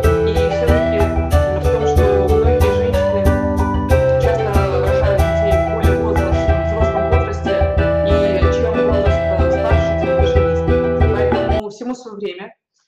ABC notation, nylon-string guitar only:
X:1
M:2/4
L:1/8
Q:1/4=93
K:Clyd
V:1 name="Nylon-string guitar"
E,2 [B,EG]2 | D,2 [A,DF]2 | G,,2 [B,DG]2 | C,2 [CEG]2 |
E,2 [B,EG]2 | E, [CEG] E, [CEG] | E, [B,DG] E, [B,DG] | E, [CEG] E, [CEG] |
E, [B,EG] B,, [B,EG] |]